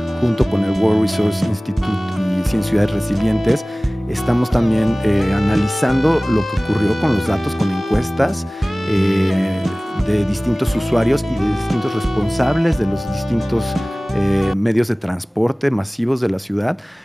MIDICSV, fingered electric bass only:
0, 0, Header, 1, 2, 480
1, 0, Start_track
1, 0, Tempo, 683371
1, 294, Time_signature, 6, 3, 24, 8
1, 10209, End_track
2, 0, Start_track
2, 0, Title_t, "Fingered electric bass"
2, 0, Program_c, 0, 33
2, 0, Note_on_c, 0, 40, 82
2, 174, Note_off_c, 0, 40, 0
2, 287, Note_on_c, 0, 42, 98
2, 471, Note_off_c, 0, 42, 0
2, 531, Note_on_c, 0, 42, 94
2, 1075, Note_off_c, 0, 42, 0
2, 1247, Note_on_c, 0, 42, 84
2, 1612, Note_off_c, 0, 42, 0
2, 1728, Note_on_c, 0, 33, 93
2, 2455, Note_off_c, 0, 33, 0
2, 2695, Note_on_c, 0, 35, 96
2, 3057, Note_off_c, 0, 35, 0
2, 3179, Note_on_c, 0, 36, 104
2, 3359, Note_off_c, 0, 36, 0
2, 3415, Note_on_c, 0, 36, 91
2, 3958, Note_off_c, 0, 36, 0
2, 4137, Note_on_c, 0, 35, 68
2, 4499, Note_off_c, 0, 35, 0
2, 4614, Note_on_c, 0, 40, 98
2, 5339, Note_off_c, 0, 40, 0
2, 5574, Note_on_c, 0, 40, 90
2, 5937, Note_off_c, 0, 40, 0
2, 6056, Note_on_c, 0, 42, 88
2, 6237, Note_off_c, 0, 42, 0
2, 6294, Note_on_c, 0, 42, 86
2, 6838, Note_off_c, 0, 42, 0
2, 7017, Note_on_c, 0, 35, 77
2, 7379, Note_off_c, 0, 35, 0
2, 7499, Note_on_c, 0, 33, 90
2, 8222, Note_off_c, 0, 33, 0
2, 8456, Note_on_c, 0, 35, 85
2, 8818, Note_off_c, 0, 35, 0
2, 8937, Note_on_c, 0, 36, 97
2, 9118, Note_off_c, 0, 36, 0
2, 9181, Note_on_c, 0, 36, 95
2, 9722, Note_off_c, 0, 36, 0
2, 9898, Note_on_c, 0, 36, 78
2, 10209, Note_off_c, 0, 36, 0
2, 10209, End_track
0, 0, End_of_file